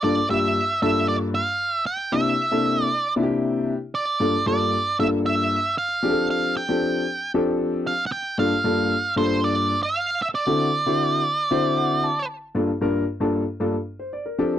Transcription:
0.03 grand piano G2 A#3 D4 F4 A4, lead electric guitar D5
0.29 grand piano G2 A#3 D4 F4 G4, lead electric guitar E5
0.82 grand piano G2 A#3 D4 F4 A4, lead electric guitar E5
1.08 lead electric guitar D5
1.35 lead electric guitar F5
1.74 lead electric guitar E5
1.86 lead electric guitar G5
2.12 grand piano C3 A#3 D4 E4 G4, lead electric guitar E5
2.51 grand piano C3 A#3 D4 E4 A4
2.82 lead electric guitar D5
3.16 grand piano C3 A#3 D4 E4 F4
3.23 grand piano G4
3.95 lead electric guitar D5
4.20 grand piano G2 A#3 D4 F4 A4
4.46 grand piano G2 A#3 D4 F4 A4, lead electric guitar D5
4.99 grand piano G2 A#3 D4 F4 A4, lead electric guitar E5
5.26 lead electric guitar E5
5.78 lead electric guitar F5
6.03 grand piano F3 C4 D4 G4 G#4
6.10 grand piano A4
6.30 lead electric guitar F5
6.57 lead electric guitar G5
6.69 grand piano F3 C4 D4 G4 A4
7.34 grand piano F3 C4 D4 G4 A4
7.87 lead electric guitar F5
8.07 lead electric guitar F#5
8.12 lead electric guitar G5
8.38 grand piano G2 A#3 D4 F4 A4, lead electric guitar F5
8.64 grand piano G2 A#3 D4 F4 A4
9.16 grand piano G2 A#3 D4 F4 A4, lead electric guitar C5
9.44 lead electric guitar D5
9.83 lead electric guitar F5
10.22 lead electric guitar E5
10.35 lead electric guitar D5
10.46 grand piano D3 C4 E4 F#4 A4
10.86 grand piano D3 C4 E4 F#4 C5
11.51 grand piano D3 C4 E4 F#4 C5
11.78 grand piano F#5
12.04 grand piano A5
12.55 grand piano G2 A#3 D4 F4 A4
12.81 grand piano G2 A#3 D4 F4 A#4
13.20 grand piano G2 A#3 D4 F4 A4
13.60 grand piano G2 A#3 D4 F4 A4
13.99 grand piano C5
14.13 grand piano D5
14.26 grand piano A#4
14.38 grand piano F3 C4 D4 G4 A4

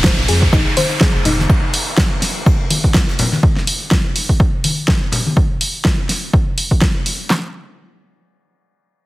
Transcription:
Already playing: analog synth bass D#1, downlifter
0.04 synth arpeggio sound C5, kick, snare, ride
0.18 analog synth bass A#1
0.28 analog synth bass F2, synth arpeggio sound G#4, open hi-hat, ride
0.42 kick
0.53 analog synth bass A#1, synth arpeggio sound D#4, kick, ride
0.77 synth arpeggio sound C5, open hi-hat, high conga
0.91 ride
1.01 synth arpeggio sound G#4, kick, snare, ride
1.15 analog synth bass F1
1.25 synth arpeggio sound D#4, open hi-hat, ride, low conga
1.39 snare, high conga
1.50 kick, ride
1.73 open hi-hat, ride
1.97 kick, snare, ride
2.22 snare, open hi-hat, ride
2.46 kick, ride
2.70 open hi-hat, ride, high conga
2.84 kick
2.94 kick, snare, ride
3.09 snare
3.18 open hi-hat, ride, low conga
3.32 snare, high conga
3.43 kick
3.56 snare
3.67 open hi-hat
3.91 kick, snare
4.16 open hi-hat
4.29 kick
4.40 kick
4.64 open hi-hat, high conga
4.88 kick, snare
5.12 open hi-hat, low conga
5.26 high conga
5.37 kick
5.61 open hi-hat
5.85 kick, snare
6.09 snare, open hi-hat
6.33 kick
6.58 open hi-hat
6.71 kick
6.81 kick, snare
7.06 open hi-hat
7.30 snare, clap

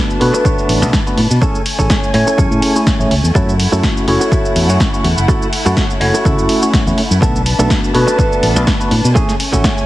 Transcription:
Already playing: tine electric piano A3 B3 D4 F#4 B4, violin section D4 B4 A5
0.10 cabasa
0.20 fingered electric bass B2, tine electric piano A3 B3 D4 F#4 B4, muted clean electric guitar stroke, open hi-hat
0.34 muted clean electric guitar stroke, cabasa
0.45 clean electric guitar D4 A4 C#5, kick, cabasa
0.58 cabasa
0.69 fingered electric bass A1, open hi-hat
0.82 fingered electric bass B1, tine electric piano A3 B3 D4 F#4 B4, cabasa
0.93 kick, snare, cabasa
1.06 tine electric piano A3 B3 D4 F#4 B4, cabasa
1.17 fingered electric bass A2, muted clean electric guitar stroke, open hi-hat
1.31 fingered electric bass B2, cabasa
1.41 tine electric piano A3 C#4 E4 G#4 C#5, violin section A3 C#4 G#5, clean electric guitar C#4 G#4 A4, kick, cabasa
1.55 cabasa
1.66 open hi-hat
1.79 fingered electric bass A1, tine electric piano A3 C#4 E4 C#5 G#5, clean electric guitar C#4 G#4 A4, kick, cabasa
1.90 kick, snare, cabasa
2.03 cabasa
2.14 fingered electric bass A2, tine electric piano A3 C#4 E4 C#5 G#5, muted clean electric guitar stroke, open hi-hat
2.27 muted clean electric guitar stroke, cabasa
2.38 fingered electric bass F#2, clean electric guitar C#4 G#4 A4, kick, cabasa
2.51 fingered electric bass A2, cabasa
2.62 open hi-hat
2.75 tine electric piano A3 C#4 E4 G#4 C#5, cabasa
2.87 kick, snare, cabasa
2.99 fingered electric bass A1, tine electric piano A3 C#4 E4 G#4 C#5, cabasa
3.11 fingered electric bass C#2, muted clean electric guitar stroke, open hi-hat
3.24 fingered electric bass E2, cabasa
3.35 fingered electric bass F#2, tine electric piano A3 C#4 E4 F#4 C#5, clean electric guitar E4 F#4 A4, violin section E4 F#5, kick, cabasa
3.49 cabasa
3.60 open hi-hat
3.72 fingered electric bass F#2, tine electric piano A3 C#4 E4 F#4 C#5, clean electric guitar E4 F#4 A4, cabasa
3.83 kick, snare, cabasa
3.97 cabasa
4.08 fingered electric bass F#1, tine electric piano A3 C#4 E4 F#4 C#5, muted clean electric guitar stroke, open hi-hat
4.21 muted clean electric guitar stroke, cabasa
4.32 clean electric guitar E4 F#4 A4, kick, cabasa
4.45 cabasa
4.56 fingered electric bass E2, open hi-hat
4.69 fingered electric bass F#2, tine electric piano A3 C#4 E4 F#4 C#5, cabasa
4.80 kick, snare, cabasa
4.93 tine electric piano A3 C#4 E4 F#4 C#5, cabasa
5.04 fingered electric bass E2, muted clean electric guitar stroke, open hi-hat
5.17 fingered electric bass F#1, cabasa
5.28 tine electric piano A3 C#4 E4 F#4 C#5, clean electric guitar E4 F#4 A4, kick, cabasa
5.42 cabasa
5.53 open hi-hat
5.65 fingered electric bass F#2, tine electric piano A3 C#4 E4 F#4 C#5, clean electric guitar E4 F#4 A4, cabasa
5.77 kick, snare, cabasa
5.90 cabasa
6.00 fingered electric bass F#1, tine electric piano A3 C#4 E4 F#4 C#5, muted clean electric guitar stroke, open hi-hat
6.14 muted clean electric guitar stroke, cabasa
6.25 fingered electric bass C#3, clean electric guitar E4 F#4 A4, kick, cabasa
6.38 fingered electric bass F#1, cabasa
6.49 open hi-hat
6.62 tine electric piano A3 C#4 E4 F#4 C#5, cabasa
6.73 kick, snare, cabasa
6.86 fingered electric bass E2, tine electric piano A3 C#4 E4 F#4 C#5, cabasa
6.97 muted clean electric guitar stroke, muted fingered electric bass stroke, open hi-hat
7.11 fingered electric bass F#2, cabasa
7.21 fingered electric bass B1, tine electric piano A3 B3 D4 F#4 B4, clean electric guitar B3 D4 A4, violin section D4 B4 A5, kick, cabasa
7.36 cabasa
7.46 open hi-hat
7.59 fingered electric bass B1, tine electric piano A3 B3 D4 F#4 B4, clean electric guitar B3 D4 A4, cabasa
7.70 kick, snare, cabasa
7.84 cabasa
7.94 fingered electric bass B2, tine electric piano A3 B3 D4 F#4 B4, muted clean electric guitar stroke, open hi-hat
8.07 muted clean electric guitar stroke, cabasa
8.18 clean electric guitar B3 D4 A4, kick, cabasa
8.32 cabasa
8.43 fingered electric bass A1, open hi-hat
8.56 fingered electric bass B1, tine electric piano A3 B3 D4 F#4 B4, cabasa
8.67 kick, snare, cabasa
8.80 tine electric piano A3 B3 D4 F#4 B4, cabasa
8.91 fingered electric bass A2, muted clean electric guitar stroke, open hi-hat
9.04 fingered electric bass B2, cabasa
9.15 clean electric guitar A3 C#4 G#4, violin section A3 C#4 G#5, tine electric piano A3 C#4 E4 G#4 C#5, kick, cabasa
9.29 snare, cabasa
9.40 open hi-hat
9.53 fingered electric bass A1, clean electric guitar A3 C#4 F#4, tine electric piano A3 C#4 E4 G#4 C#5, kick, cabasa
9.64 kick, snare, cabasa
9.78 cabasa

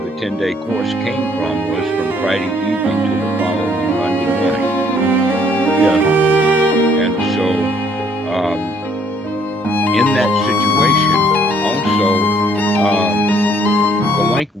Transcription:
Already playing: grand piano D#2 A#3 D#4 A#4, cello G4, violin C5
0.30 grand piano D#4, violin C#5
0.67 grand piano G#2, cello C4
0.71 violin G#4
1.04 grand piano C4, cello C#4
1.40 cello D#4, grand piano G#4
1.75 cello G4
1.80 grand piano D#4, violin D#4
2.11 cello F4
2.16 grand piano C4
2.48 cello D#4, grand piano D#4
2.84 grand piano G#2, cello C#4, violin F4
3.04 cello C4
3.20 grand piano A#3, cello C#4
3.39 cello F4
3.53 cello D#4
3.58 grand piano A#4
3.88 cello C#4, grand piano F4, violin G#4
4.26 grand piano A#3, violin A#4
4.61 violin F4, grand piano F4
4.93 grand piano G2, cello C4, violin G4
5.30 grand piano A#3, cello C#4
5.65 cello D#4, grand piano D#4 A#4
6.00 cello G4, violin A#4
6.04 grand piano D#2
6.40 grand piano A#3
6.75 cello A#3, grand piano D#4 A#4
7.18 grand piano G#2, cello C4, violin G#4
7.59 grand piano C4
7.99 grand piano G#4
8.42 grand piano D#4, violin G#4
8.82 grand piano C4, violin A#4
9.24 grand piano D#4, violin C5
9.63 grand piano G#2, cello G#3, violin G#5
9.82 grand piano D#4
9.86 violin C6
10.01 grand piano G#4
10.06 violin A#5
10.19 grand piano C5
10.24 violin C6
10.39 grand piano D#4, violin C#6
10.57 grand piano C4
10.76 grand piano D#2, cello G3
10.95 grand piano D#4
11.13 grand piano G4, violin C6
11.31 grand piano A#4, violin G#5
11.48 grand piano D#4, violin A#5
11.66 grand piano A#3
11.84 grand piano G#2, cello G#3, violin C6
12.03 grand piano D#4
12.22 grand piano G#4
12.40 grand piano D#4
12.57 grand piano G#3, violin A#5
12.74 grand piano D#4, violin G5
12.92 cello G#3, grand piano G#4, violin G#5
13.11 grand piano D#4
13.28 grand piano G#3, violin A#5
13.48 grand piano D#4
13.65 grand piano G#4, violin C6
13.83 grand piano D#4
13.98 grand piano C#2, cello F3
14.02 violin C#6
14.20 grand piano F4
14.36 grand piano G#4, violin D#6

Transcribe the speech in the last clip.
the 10 day course came from, was from Friday evening till the following Monday morning. yeah, And so, um, in that situation, also, uh, Goenka